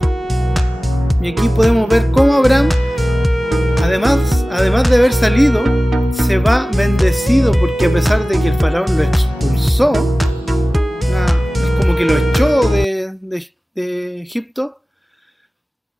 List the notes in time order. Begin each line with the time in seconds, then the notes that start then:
Already playing: F#4
0.03 C#3 E3 F#3 A#3 E4 F#4 A#4, kick, closed hi-hat
0.30 B1, open hi-hat
0.57 kick, clap, closed hi-hat
0.83 B1, open hi-hat
1.10 kick, closed hi-hat
1.37 B1 E4 F#4 G#4, open hi-hat
1.63 E4 F#4 A#4, kick, clap, closed hi-hat
1.90 B1 E4 F#4 A#4, open hi-hat
2.17 B2 G#3 B3 D#4 E4 G#4, kick, closed hi-hat
2.44 B1 B4, open hi-hat
2.71 kick, clap, closed hi-hat
2.98 B1 A#4, open hi-hat
3.25 kick, closed hi-hat
3.51 B1 D#4 E4 G#4, open hi-hat
3.78 D#4 E4 G#4, kick, clap, closed hi-hat
4.05 B1 D#4 E4 G#4, open hi-hat
4.31 B3 D#4 F#4 A#4, kick, closed hi-hat
4.58 B1 A#4, open hi-hat
4.85 B4, kick, clap, closed hi-hat
5.12 B1 A#4, open hi-hat
5.65 B1 B3 D#4 A#4
5.92 B3 D#4 A#4
6.19 B1 B3 D#4 A#4
6.45 E3 G#3 D#4 E4 F#4 G#4, kick, closed hi-hat
6.73 B1 G#4, open hi-hat
6.99 B4, kick, clap, closed hi-hat
7.26 B1 C#5, open hi-hat
7.53 B4, kick, closed hi-hat
7.80 B1 D#4 E4 G#4, open hi-hat
7.94 G#4
8.06 D#4 E4 G#4, kick, clap, closed hi-hat
8.33 B1 D#4 E4 F#4 G#4, open hi-hat
8.60 C#3 F#3 A#3 E4 F#4 A#4, kick, closed hi-hat
8.87 B1, open hi-hat
9.14 kick, clap, closed hi-hat
9.41 B1, open hi-hat
9.68 kick, closed hi-hat
9.94 B1 E4 F#4 A#4, open hi-hat
10.21 E4 F#4 A#4, kick, clap, closed hi-hat
10.48 B1 E4 F#4 A#4, open hi-hat
10.74 B2 G#3 B3 D#4 E4 G#4, kick, closed hi-hat
11.01 B1 B4, open hi-hat
11.28 kick, clap, closed hi-hat
11.55 B1 A#4, open hi-hat
11.82 kick, closed hi-hat
12.08 B1 D#4 E4 B4, open hi-hat
12.35 D#4 E4 B4, kick, clap, closed hi-hat
12.62 B1 D#4 E4 G#4, open hi-hat